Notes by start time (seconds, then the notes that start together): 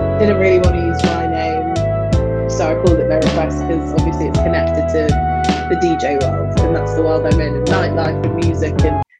Already playing: F#1 F#3 A3 B3 C#4 E4 G#4 A4 E5
0.01 B4
0.64 E1 F#5, kick, closed hi-hat
0.99 closed hi-hat
1.04 snare
1.76 G#1 E5, closed hi-hat
2.11 A1 G3 A3 C4 E4 G4 A4 C5, kick, closed hi-hat
2.87 B1, kick, closed hi-hat
3.22 D2 D3 F#3 C4 D4 F#4 C5 E5, closed hi-hat
3.27 snare
3.61 F#5
3.98 D#2 A5, kick, closed hi-hat
4.31 B2 G#3 B3 E4 G#4, kick, closed hi-hat
4.35 E2 E5 F#5
5.09 D#2 F#5, kick, closed hi-hat
5.44 closed hi-hat
5.49 snare
6.21 G1 E5, closed hi-hat
6.55 G#1 D3 G#3 F#4 G#4 B4 D5 F#5, kick, closed hi-hat
7.31 B1, kick, closed hi-hat
7.66 G1 D3 G3 A3 D4 F4 A4 B4 E5, closed hi-hat
7.71 snare
8.05 high tom
8.24 mid tom
8.42 F1, closed hi-hat, mid tom
8.76 F#1 F#3 C#4 F#4 G#4, kick, closed hi-hat
8.80 A4 E5 G#5